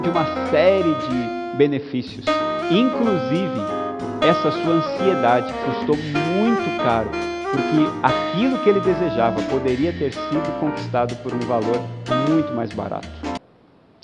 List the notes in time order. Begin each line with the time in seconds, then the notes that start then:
0.01 F#2 G3 C4 F4 A#4
0.13 F2 D#4, open hi-hat
0.34 G3 C4 F4 A#4
0.45 B3 C4, closed hi-hat
0.66 D#4, open hi-hat
0.78 D#4, open hi-hat
0.89 G2
0.99 D#2, snare
1.10 F4, kick, crash
2.07 G#1, open hi-hat
2.27 D#4, snare, ride
2.39 F3 A#3 D#4 G4
2.59 F4, open hi-hat
2.71 A1 D#4, open hi-hat
2.92 G3 C4 C#4 F4 G#4
3.03 G#1 C4, open hi-hat
3.35 closed hi-hat
3.55 D#4, open hi-hat
3.67 G1 C4 F4 G4 G#4, open hi-hat
3.99 G#1 F#3 B3 E4 G#4, open hi-hat
4.21 F3 A#3 D#4 G4
4.31 closed hi-hat
4.51 F4, open hi-hat
4.63 A1 D#4, open hi-hat
4.87 C#4
4.96 G#1 D#3 G#3 C4 C#4 F4, open hi-hat
5.28 open hi-hat
5.49 A#3, kick, crash
5.61 G#3 C#4 G4 A#4
5.71 high tom
5.81 G1, high tom
5.92 G#1, kick, crash
6.03 snare
6.14 F3 A#3 D#4 F4 G4, snare
6.24 closed hi-hat
6.45 G4, open hi-hat
6.57 G1 F4, open hi-hat
6.79 F3 A#3 D#4 G4
6.89 D#2, open hi-hat
7.12 F4
7.21 closed hi-hat
7.41 G4, open hi-hat
7.53 F#3 B3 E4 F4 G#4, closed hi-hat
7.74 F3 A#3 D#4 G4, open hi-hat
7.86 G#1, open hi-hat
8.07 D#3 G#3 C#4 D#4 F4, kick, crash
8.39 F4, kick, open hi-hat
8.51 D#4, open hi-hat
8.72 B1
8.83 C2 E3 A3 D4 E4 G4, open hi-hat
9.16 mid tom
9.26 mid tom
9.37 snare
9.48 E2 E3 A3 D4 G4, snare
9.68 kick, crash
9.81 F2
10.12 D2 D#4, hi-hat pedal, ride
10.32 G3 C4 D4 F4 A4, ride
10.44 C2, ride
10.66 A3 D4 G4 A#4
10.77 A#1, snare, ride
10.97 kick
11.09 A1, hi-hat pedal, ride
11.29 F3 A#3 D#4 G4, ride
11.41 G1, hi-hat pedal, ride
11.62 G3 C4 F4 A4, snare, ride
11.74 A#1, ride
12.06 C2 F3 A#3 D#4 G4, hi-hat pedal, ride
12.11 D#4
12.17 snare
12.26 D4, snare, ride
12.39 G2
12.71 F2, ride
13.03 D#2, ride
13.23 G3 C4 F4 A4, snare